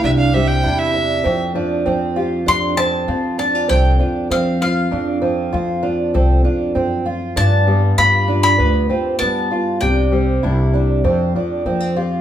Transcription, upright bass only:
\new Staff \with { instrumentName = "Upright bass" } { \clef bass \time 4/4 \key f \major \tempo 4 = 98 c,4 e,4 f,8 r8 f4 | f,4 f,4 c,8 r8 f4 | f,4 f,4 c,8 r8 ges,4 | g,4 g,4 d,8 r8 g4 |
c,4 c,4 f,8 r8 f4 | }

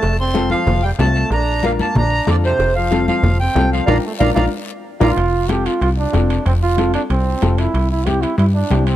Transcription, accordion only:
\new Staff \with { instrumentName = "Accordion" } { \time 4/4 \key f \major \tempo 4 = 187 a''8 c'''4 f''4 g''8 a''4 | bes''4 f''8 a''8 bes''4 d''8 c''8~ | c''8 f''4 f''4 g''4 f''8 | <d'' f'' bes''>8 r8 <d'' f'' bes''>8 <d'' f'' bes''>8 r4. <d'' f'' bes''>8 |
r1 | r1 | r1 | }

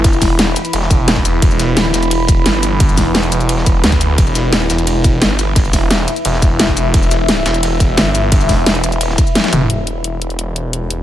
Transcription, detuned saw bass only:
\new Staff \with { instrumentName = "Detuned saw bass" } { \clef bass \time 4/4 \key e \minor \tempo 4 = 174 g,,8 e,,4 r8 e,,4. e,,8 | e,,4. e,,4. g,,4~ | g,,8 e,,4 e,,4. d,4 | e,,4. e,,4. g,,4~ |
g,,8 e,,4 r8 e,,4. e,,8 | e,,4. e,,4. g,,4~ | g,,8 e,,4 e,,4 r4 e,,8 | e,,1 | }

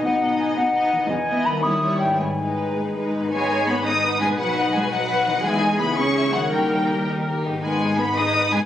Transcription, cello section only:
\new Staff \with { instrumentName = "Cello section" } { \clef bass \time 6/8 \key gis \minor \tempo 4. = 112 b,4. b,4. | e,4. dis,4. | gis,4. gis,4. | gis4 b8 dis'4 gis8 |
fis4 gis8 fis4. | gis4 b8 cis'4 fis8 | g4. r4. | gis4 b8 dis'4 gis8 | }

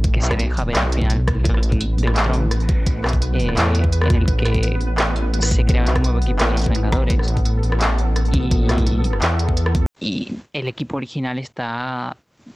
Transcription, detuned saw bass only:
\new Staff \with { instrumentName = "Detuned saw bass" } { \clef bass \time 4/4 \key c \major \tempo 4 = 170 a,,8 b,,4. b,,2 | a,,4. a,,2~ a,,8~ | a,,8 b,,4. e,2 | a,,4. a,,2~ a,,8~ |
a,,8 b,,4. a,,4 a,,4 | a,,4. a,,2~ a,,8~ | a,,8 b,,4. e,2 | }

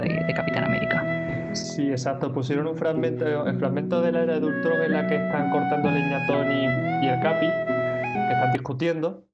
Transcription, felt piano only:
\new Staff \with { instrumentName = "Felt piano" } { \clef bass \time 6/8 \key e \major \tempo 4. = 42 e,8 b,8 e8 gis4 e8 | b,8 fis8 b8 cis'8 fis8 cis'8 | e,8 b,8 e8 gis8 b,8 gis8 | }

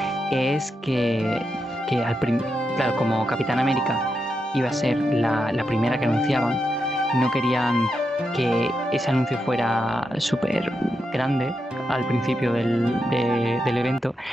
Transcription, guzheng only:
\new Staff \with { instrumentName = "Guzheng" } { \clef bass \time 2/4 \tempo 4 = 103 <d g>2 | f2 | c8 g8 c'4 | g2 |
d8 bes8 d'4 | d2~ | d4 r4 | f2 |
g2 | f2 | c8 g8 c'4 | g2 | }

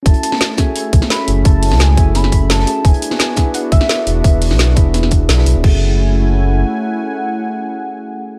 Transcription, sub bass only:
\new Staff \with { instrumentName = "Sub bass" } { \clef bass \time 4/4 \key fis \minor \tempo 4 = 172 fis,,16 r2 r16 b,,16 r8. fis,,8 | fis,,8. cis,8. fis,,2 r8 | e,,16 r2 r16 gis,,16 r8. e,,8 | e,,8. b,,8. e,,4. b,,8 b,,16 d,,16 |
fis,,2. r4 | r1 | }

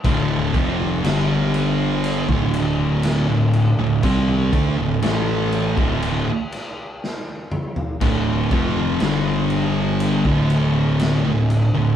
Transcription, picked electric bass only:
\new Staff \with { instrumentName = "Picked electric bass" } { \clef bass \time 4/4 \key d \minor \tempo 4 = 60 d,,8 f,,8 g,,4~ g,,16 d,,4 d,,8 d,,16 | c,8 d,16 d,,16 a,,8. d,,8 r4. r16 | d,,8 f,,8 g,,4~ g,,16 d,,4 d,,8 d,,16 | }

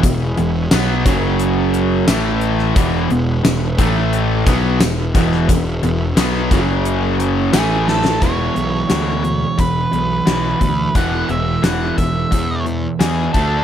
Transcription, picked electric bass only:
\new Staff \with { instrumentName = "Picked electric bass" } { \clef bass \time 4/4 \key e \mixolydian \tempo 4 = 88 e,,8 e,,8 b,,8 fis,,4. a,,4 | e,,8 e,,8 e,,8 a,,4 b,,8 e,,8 e,,8 | e,,8 e,,8 b,,8 fis,,4. a,,4 | e,,8 b,,8 d,4 e,,8 b,,8 b,,8 d,8 |
e,,8 e,,8 e,,8 e,,8 e,4 e,8 d,8 | }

